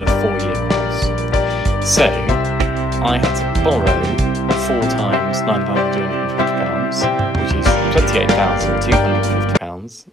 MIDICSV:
0, 0, Header, 1, 6, 480
1, 0, Start_track
1, 0, Tempo, 632244
1, 55, Time_signature, 4, 2, 24, 8
1, 7269, End_track
2, 0, Start_track
2, 0, Title_t, "Upright piano"
2, 0, Program_c, 0, 0
2, 0, Control_c, 0, 64, 127
2, 0, Note_on_c, 0, 67, 71
2, 0, Note_on_c, 0, 70, 66
2, 0, Note_on_c, 0, 74, 76
2, 0, Note_on_c, 0, 77, 75
2, 48, Note_off_c, 0, 67, 0
2, 48, Note_on_c, 0, 67, 72
2, 49, Note_off_c, 0, 70, 0
2, 49, Note_on_c, 0, 70, 68
2, 52, Note_on_c, 0, 43, 63
2, 55, Note_off_c, 0, 74, 0
2, 55, Note_on_c, 0, 74, 85
2, 439, Note_off_c, 0, 67, 0
2, 439, Note_off_c, 0, 70, 0
2, 442, Note_off_c, 0, 74, 0
2, 527, Note_on_c, 0, 67, 72
2, 534, Note_on_c, 0, 70, 64
2, 538, Note_on_c, 0, 74, 81
2, 743, Note_off_c, 0, 43, 0
2, 918, Note_off_c, 0, 67, 0
2, 922, Note_off_c, 0, 70, 0
2, 924, Note_off_c, 0, 74, 0
2, 1004, Note_on_c, 0, 67, 74
2, 1009, Note_on_c, 0, 70, 72
2, 1012, Note_on_c, 0, 74, 88
2, 1397, Note_off_c, 0, 67, 0
2, 1399, Note_off_c, 0, 70, 0
2, 1401, Note_off_c, 0, 74, 0
2, 1488, Note_on_c, 0, 67, 74
2, 1493, Note_on_c, 0, 70, 63
2, 1497, Note_on_c, 0, 74, 81
2, 1721, Note_off_c, 0, 67, 0
2, 1732, Note_on_c, 0, 67, 80
2, 1734, Note_off_c, 0, 70, 0
2, 1736, Note_off_c, 0, 74, 0
2, 1737, Note_on_c, 0, 72, 77
2, 1738, Note_on_c, 0, 48, 65
2, 1741, Note_on_c, 0, 76, 90
2, 1746, Control_c, 0, 64, 0
2, 1750, Note_off_c, 0, 77, 0
2, 1870, Control_c, 0, 64, 127
2, 2314, Note_off_c, 0, 67, 0
2, 2317, Note_off_c, 0, 72, 0
2, 2319, Note_off_c, 0, 76, 0
2, 2427, Note_off_c, 0, 48, 0
2, 2451, Note_on_c, 0, 67, 71
2, 2455, Note_on_c, 0, 72, 68
2, 2460, Note_on_c, 0, 76, 86
2, 2840, Note_off_c, 0, 67, 0
2, 2843, Note_off_c, 0, 72, 0
2, 2845, Note_off_c, 0, 76, 0
2, 2927, Note_on_c, 0, 67, 76
2, 2932, Note_on_c, 0, 72, 73
2, 2935, Note_on_c, 0, 79, 83
2, 3319, Note_off_c, 0, 67, 0
2, 3321, Note_off_c, 0, 72, 0
2, 3323, Note_off_c, 0, 79, 0
2, 3406, Note_on_c, 0, 67, 81
2, 3410, Note_on_c, 0, 72, 74
2, 3417, Note_on_c, 0, 76, 80
2, 3649, Note_on_c, 0, 48, 69
2, 3798, Note_off_c, 0, 67, 0
2, 3800, Note_off_c, 0, 72, 0
2, 3803, Note_off_c, 0, 76, 0
2, 3886, Note_on_c, 0, 67, 73
2, 3891, Note_on_c, 0, 72, 73
2, 3895, Note_on_c, 0, 76, 91
2, 4278, Note_off_c, 0, 67, 0
2, 4280, Note_off_c, 0, 72, 0
2, 4282, Note_off_c, 0, 76, 0
2, 4342, Note_off_c, 0, 48, 0
2, 4366, Note_on_c, 0, 67, 78
2, 4372, Note_on_c, 0, 72, 72
2, 4377, Note_on_c, 0, 74, 78
2, 4758, Note_off_c, 0, 67, 0
2, 4761, Note_off_c, 0, 72, 0
2, 4763, Note_off_c, 0, 74, 0
2, 4844, Note_on_c, 0, 67, 79
2, 4850, Note_on_c, 0, 72, 74
2, 4854, Note_on_c, 0, 76, 92
2, 5237, Note_off_c, 0, 67, 0
2, 5240, Note_off_c, 0, 72, 0
2, 5242, Note_off_c, 0, 76, 0
2, 5321, Note_on_c, 0, 67, 75
2, 5328, Note_on_c, 0, 72, 69
2, 5331, Note_on_c, 0, 79, 83
2, 5715, Note_off_c, 0, 67, 0
2, 5719, Note_off_c, 0, 72, 0
2, 5720, Note_off_c, 0, 79, 0
2, 5808, Note_on_c, 0, 67, 86
2, 5812, Note_on_c, 0, 70, 76
2, 5814, Note_on_c, 0, 43, 74
2, 5814, Note_on_c, 0, 74, 80
2, 5816, Note_on_c, 0, 77, 93
2, 5825, Control_c, 0, 64, 0
2, 5938, Control_c, 0, 64, 127
2, 6199, Note_off_c, 0, 67, 0
2, 6201, Note_off_c, 0, 70, 0
2, 6202, Note_off_c, 0, 74, 0
2, 6203, Note_off_c, 0, 77, 0
2, 6290, Note_on_c, 0, 67, 80
2, 6292, Note_on_c, 0, 70, 74
2, 6294, Note_on_c, 0, 74, 77
2, 6299, Note_on_c, 0, 77, 98
2, 6504, Note_off_c, 0, 43, 0
2, 6680, Note_off_c, 0, 67, 0
2, 6680, Note_off_c, 0, 70, 0
2, 6682, Note_off_c, 0, 74, 0
2, 6684, Note_off_c, 0, 77, 0
2, 6767, Note_on_c, 0, 67, 83
2, 6771, Note_on_c, 0, 70, 81
2, 6772, Note_on_c, 0, 74, 81
2, 6776, Note_on_c, 0, 79, 96
2, 7158, Note_off_c, 0, 67, 0
2, 7160, Note_off_c, 0, 70, 0
2, 7160, Note_off_c, 0, 74, 0
2, 7162, Note_off_c, 0, 79, 0
2, 7246, Note_on_c, 0, 67, 86
2, 7269, Note_off_c, 0, 67, 0
2, 7269, End_track
3, 0, Start_track
3, 0, Title_t, "Tonewheel organ"
3, 0, Program_c, 1, 16
3, 0, Note_on_c, 1, 55, 55
3, 0, Note_on_c, 1, 62, 51
3, 0, Note_on_c, 1, 70, 64
3, 1705, Note_off_c, 1, 62, 0
3, 1707, Note_off_c, 1, 70, 0
3, 1739, Note_on_c, 1, 64, 67
3, 1740, Note_on_c, 1, 48, 63
3, 5785, Note_off_c, 1, 55, 0
3, 5787, Note_off_c, 1, 64, 0
3, 5788, Note_off_c, 1, 48, 0
3, 5826, Note_on_c, 1, 65, 63
3, 5827, Note_on_c, 1, 70, 77
3, 5828, Note_on_c, 1, 55, 66
3, 7269, Note_off_c, 1, 55, 0
3, 7269, Note_off_c, 1, 65, 0
3, 7269, Note_off_c, 1, 70, 0
3, 7269, End_track
4, 0, Start_track
4, 0, Title_t, "Clean electric guitar"
4, 0, Program_c, 2, 27
4, 1973, Note_on_c, 2, 48, 76
4, 1975, Note_on_c, 2, 55, 76
4, 1978, Note_on_c, 2, 60, 79
4, 1981, Note_on_c, 2, 64, 84
4, 1984, Note_on_c, 2, 67, 80
4, 2447, Note_off_c, 2, 60, 0
4, 2449, Note_off_c, 2, 55, 0
4, 2452, Note_on_c, 2, 55, 60
4, 2454, Note_off_c, 2, 48, 0
4, 2454, Note_off_c, 2, 64, 0
4, 2456, Note_on_c, 2, 60, 63
4, 2463, Note_on_c, 2, 64, 67
4, 2465, Note_off_c, 2, 67, 0
4, 2468, Note_on_c, 2, 67, 63
4, 2688, Note_off_c, 2, 67, 0
4, 2694, Note_off_c, 2, 55, 0
4, 2695, Note_off_c, 2, 64, 0
4, 2696, Note_off_c, 2, 60, 0
4, 2697, Note_on_c, 2, 67, 59
4, 2704, Note_on_c, 2, 64, 49
4, 2712, Note_on_c, 2, 60, 42
4, 2929, Note_off_c, 2, 60, 0
4, 2933, Note_off_c, 2, 64, 0
4, 2934, Note_on_c, 2, 48, 85
4, 2936, Note_off_c, 2, 67, 0
4, 2938, Note_on_c, 2, 55, 86
4, 2938, Note_on_c, 2, 60, 85
4, 2942, Note_on_c, 2, 64, 88
4, 2945, Note_on_c, 2, 67, 85
4, 3407, Note_off_c, 2, 55, 0
4, 3407, Note_off_c, 2, 60, 0
4, 3410, Note_on_c, 2, 55, 64
4, 3412, Note_off_c, 2, 64, 0
4, 3415, Note_off_c, 2, 48, 0
4, 3416, Note_on_c, 2, 60, 69
4, 3421, Note_on_c, 2, 64, 68
4, 3423, Note_off_c, 2, 67, 0
4, 3426, Note_on_c, 2, 67, 69
4, 3648, Note_off_c, 2, 67, 0
4, 3653, Note_off_c, 2, 55, 0
4, 3655, Note_off_c, 2, 64, 0
4, 3656, Note_off_c, 2, 60, 0
4, 3657, Note_on_c, 2, 67, 53
4, 3664, Note_on_c, 2, 64, 50
4, 3673, Note_on_c, 2, 60, 43
4, 3889, Note_off_c, 2, 60, 0
4, 3890, Note_on_c, 2, 48, 75
4, 3891, Note_off_c, 2, 67, 0
4, 3892, Note_off_c, 2, 64, 0
4, 3895, Note_on_c, 2, 55, 79
4, 3898, Note_on_c, 2, 60, 90
4, 3900, Note_on_c, 2, 67, 82
4, 3901, Note_on_c, 2, 64, 80
4, 4369, Note_off_c, 2, 55, 0
4, 4370, Note_off_c, 2, 60, 0
4, 4372, Note_on_c, 2, 55, 69
4, 4373, Note_off_c, 2, 48, 0
4, 4375, Note_off_c, 2, 64, 0
4, 4379, Note_on_c, 2, 60, 67
4, 4385, Note_on_c, 2, 64, 66
4, 4388, Note_off_c, 2, 67, 0
4, 4391, Note_on_c, 2, 67, 68
4, 4605, Note_off_c, 2, 67, 0
4, 4614, Note_off_c, 2, 55, 0
4, 4614, Note_off_c, 2, 64, 0
4, 4614, Note_on_c, 2, 67, 58
4, 4617, Note_off_c, 2, 60, 0
4, 4624, Note_on_c, 2, 64, 46
4, 4629, Note_on_c, 2, 60, 47
4, 4853, Note_off_c, 2, 64, 0
4, 4854, Note_off_c, 2, 60, 0
4, 4854, Note_on_c, 2, 48, 74
4, 4855, Note_off_c, 2, 67, 0
4, 4857, Note_on_c, 2, 55, 84
4, 4863, Note_on_c, 2, 60, 89
4, 4863, Note_on_c, 2, 64, 91
4, 4866, Note_on_c, 2, 67, 87
4, 5328, Note_off_c, 2, 55, 0
4, 5330, Note_off_c, 2, 60, 0
4, 5331, Note_on_c, 2, 55, 63
4, 5335, Note_off_c, 2, 48, 0
4, 5335, Note_off_c, 2, 64, 0
4, 5339, Note_on_c, 2, 60, 70
4, 5343, Note_off_c, 2, 67, 0
4, 5344, Note_on_c, 2, 64, 74
4, 5346, Note_on_c, 2, 67, 69
4, 5569, Note_off_c, 2, 67, 0
4, 5573, Note_off_c, 2, 55, 0
4, 5577, Note_off_c, 2, 60, 0
4, 5577, Note_off_c, 2, 64, 0
4, 5578, Note_on_c, 2, 67, 54
4, 5586, Note_on_c, 2, 64, 46
4, 5595, Note_on_c, 2, 60, 43
4, 5813, Note_on_c, 2, 43, 79
4, 5815, Note_on_c, 2, 50, 86
4, 5817, Note_off_c, 2, 67, 0
4, 5818, Note_off_c, 2, 60, 0
4, 5820, Note_on_c, 2, 53, 83
4, 5821, Note_off_c, 2, 64, 0
4, 5821, Note_on_c, 2, 58, 89
4, 5824, Note_on_c, 2, 62, 86
4, 5826, Note_on_c, 2, 67, 89
4, 6047, Note_off_c, 2, 67, 0
4, 6054, Note_off_c, 2, 43, 0
4, 6055, Note_off_c, 2, 50, 0
4, 6055, Note_off_c, 2, 62, 0
4, 6056, Note_on_c, 2, 67, 55
4, 6058, Note_off_c, 2, 53, 0
4, 6058, Note_off_c, 2, 58, 0
4, 6064, Note_on_c, 2, 62, 57
4, 6068, Note_on_c, 2, 58, 44
4, 6071, Note_on_c, 2, 53, 46
4, 6281, Note_off_c, 2, 53, 0
4, 6285, Note_off_c, 2, 58, 0
4, 6290, Note_on_c, 2, 53, 63
4, 6291, Note_off_c, 2, 62, 0
4, 6295, Note_on_c, 2, 58, 72
4, 6296, Note_off_c, 2, 67, 0
4, 6300, Note_on_c, 2, 62, 69
4, 6305, Note_on_c, 2, 67, 80
4, 6768, Note_off_c, 2, 58, 0
4, 6771, Note_off_c, 2, 62, 0
4, 6771, Note_on_c, 2, 43, 96
4, 6772, Note_off_c, 2, 67, 0
4, 6773, Note_on_c, 2, 50, 94
4, 6774, Note_off_c, 2, 53, 0
4, 6777, Note_on_c, 2, 53, 87
4, 6777, Note_on_c, 2, 58, 92
4, 6780, Note_on_c, 2, 62, 104
4, 6781, Note_on_c, 2, 67, 93
4, 7245, Note_off_c, 2, 53, 0
4, 7245, Note_off_c, 2, 58, 0
4, 7250, Note_off_c, 2, 62, 0
4, 7253, Note_off_c, 2, 43, 0
4, 7254, Note_off_c, 2, 50, 0
4, 7255, Note_off_c, 2, 67, 0
4, 7269, End_track
5, 0, Start_track
5, 0, Title_t, "Analog synth bass"
5, 0, Program_c, 3, 38
5, 56, Note_on_c, 3, 31, 93
5, 391, Note_off_c, 3, 31, 0
5, 408, Note_on_c, 3, 34, 83
5, 746, Note_off_c, 3, 34, 0
5, 776, Note_on_c, 3, 34, 89
5, 1225, Note_off_c, 3, 34, 0
5, 1258, Note_on_c, 3, 31, 105
5, 1480, Note_off_c, 3, 31, 0
5, 1493, Note_on_c, 3, 34, 83
5, 1717, Note_off_c, 3, 34, 0
5, 1737, Note_on_c, 3, 36, 97
5, 2306, Note_off_c, 3, 36, 0
5, 2337, Note_on_c, 3, 36, 74
5, 2671, Note_off_c, 3, 36, 0
5, 2697, Note_on_c, 3, 40, 92
5, 3146, Note_off_c, 3, 40, 0
5, 3179, Note_on_c, 3, 36, 93
5, 3627, Note_off_c, 3, 36, 0
5, 3655, Note_on_c, 3, 34, 82
5, 3879, Note_off_c, 3, 34, 0
5, 5818, Note_on_c, 3, 31, 103
5, 6506, Note_off_c, 3, 31, 0
5, 6533, Note_on_c, 3, 31, 97
5, 6757, Note_off_c, 3, 31, 0
5, 6773, Note_on_c, 3, 31, 95
5, 7269, Note_off_c, 3, 31, 0
5, 7269, End_track
6, 0, Start_track
6, 0, Title_t, "Drums"
6, 55, Note_on_c, 9, 36, 91
6, 59, Note_on_c, 9, 42, 75
6, 131, Note_off_c, 9, 36, 0
6, 135, Note_off_c, 9, 42, 0
6, 299, Note_on_c, 9, 42, 72
6, 375, Note_off_c, 9, 42, 0
6, 415, Note_on_c, 9, 42, 41
6, 491, Note_off_c, 9, 42, 0
6, 535, Note_on_c, 9, 38, 95
6, 611, Note_off_c, 9, 38, 0
6, 773, Note_on_c, 9, 42, 69
6, 776, Note_on_c, 9, 36, 82
6, 849, Note_off_c, 9, 42, 0
6, 852, Note_off_c, 9, 36, 0
6, 895, Note_on_c, 9, 42, 47
6, 971, Note_off_c, 9, 42, 0
6, 1015, Note_on_c, 9, 36, 78
6, 1016, Note_on_c, 9, 42, 74
6, 1091, Note_off_c, 9, 36, 0
6, 1092, Note_off_c, 9, 42, 0
6, 1141, Note_on_c, 9, 42, 30
6, 1217, Note_off_c, 9, 42, 0
6, 1254, Note_on_c, 9, 42, 62
6, 1257, Note_on_c, 9, 36, 83
6, 1330, Note_off_c, 9, 42, 0
6, 1333, Note_off_c, 9, 36, 0
6, 1378, Note_on_c, 9, 42, 45
6, 1454, Note_off_c, 9, 42, 0
6, 1498, Note_on_c, 9, 38, 89
6, 1574, Note_off_c, 9, 38, 0
6, 1619, Note_on_c, 9, 42, 30
6, 1695, Note_off_c, 9, 42, 0
6, 1736, Note_on_c, 9, 36, 77
6, 1739, Note_on_c, 9, 42, 70
6, 1812, Note_off_c, 9, 36, 0
6, 1814, Note_off_c, 9, 42, 0
6, 1857, Note_on_c, 9, 42, 43
6, 1932, Note_off_c, 9, 42, 0
6, 1976, Note_on_c, 9, 42, 70
6, 1977, Note_on_c, 9, 36, 88
6, 2052, Note_off_c, 9, 42, 0
6, 2053, Note_off_c, 9, 36, 0
6, 2099, Note_on_c, 9, 42, 30
6, 2175, Note_off_c, 9, 42, 0
6, 2217, Note_on_c, 9, 42, 71
6, 2293, Note_off_c, 9, 42, 0
6, 2333, Note_on_c, 9, 42, 43
6, 2409, Note_off_c, 9, 42, 0
6, 2455, Note_on_c, 9, 38, 95
6, 2531, Note_off_c, 9, 38, 0
6, 2577, Note_on_c, 9, 42, 30
6, 2652, Note_off_c, 9, 42, 0
6, 2695, Note_on_c, 9, 42, 68
6, 2698, Note_on_c, 9, 36, 81
6, 2771, Note_off_c, 9, 42, 0
6, 2774, Note_off_c, 9, 36, 0
6, 2818, Note_on_c, 9, 42, 47
6, 2894, Note_off_c, 9, 42, 0
6, 2938, Note_on_c, 9, 36, 86
6, 2939, Note_on_c, 9, 42, 73
6, 3014, Note_off_c, 9, 36, 0
6, 3015, Note_off_c, 9, 42, 0
6, 3061, Note_on_c, 9, 38, 32
6, 3062, Note_on_c, 9, 42, 33
6, 3137, Note_off_c, 9, 38, 0
6, 3138, Note_off_c, 9, 42, 0
6, 3176, Note_on_c, 9, 42, 60
6, 3179, Note_on_c, 9, 36, 81
6, 3252, Note_off_c, 9, 42, 0
6, 3255, Note_off_c, 9, 36, 0
6, 3300, Note_on_c, 9, 42, 49
6, 3376, Note_off_c, 9, 42, 0
6, 3422, Note_on_c, 9, 38, 94
6, 3498, Note_off_c, 9, 38, 0
6, 3540, Note_on_c, 9, 42, 29
6, 3616, Note_off_c, 9, 42, 0
6, 3661, Note_on_c, 9, 42, 72
6, 3737, Note_off_c, 9, 42, 0
6, 3779, Note_on_c, 9, 42, 44
6, 3855, Note_off_c, 9, 42, 0
6, 5338, Note_on_c, 9, 48, 50
6, 5414, Note_off_c, 9, 48, 0
6, 5460, Note_on_c, 9, 47, 56
6, 5536, Note_off_c, 9, 47, 0
6, 5578, Note_on_c, 9, 45, 70
6, 5654, Note_off_c, 9, 45, 0
6, 5698, Note_on_c, 9, 43, 83
6, 5774, Note_off_c, 9, 43, 0
6, 5818, Note_on_c, 9, 36, 105
6, 5818, Note_on_c, 9, 49, 96
6, 5894, Note_off_c, 9, 36, 0
6, 5894, Note_off_c, 9, 49, 0
6, 6055, Note_on_c, 9, 36, 102
6, 6057, Note_on_c, 9, 42, 87
6, 6131, Note_off_c, 9, 36, 0
6, 6133, Note_off_c, 9, 42, 0
6, 6171, Note_on_c, 9, 42, 51
6, 6247, Note_off_c, 9, 42, 0
6, 6295, Note_on_c, 9, 38, 122
6, 6296, Note_on_c, 9, 42, 74
6, 6371, Note_off_c, 9, 38, 0
6, 6372, Note_off_c, 9, 42, 0
6, 6533, Note_on_c, 9, 42, 78
6, 6609, Note_off_c, 9, 42, 0
6, 6772, Note_on_c, 9, 42, 91
6, 6773, Note_on_c, 9, 36, 95
6, 6848, Note_off_c, 9, 42, 0
6, 6849, Note_off_c, 9, 36, 0
6, 7010, Note_on_c, 9, 42, 67
6, 7086, Note_off_c, 9, 42, 0
6, 7269, End_track
0, 0, End_of_file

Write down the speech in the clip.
a four year course. So I had to borrow four times nine thousand two hundred and fifty pounds, which is twenty eight thousand two hundred and fifty pounds.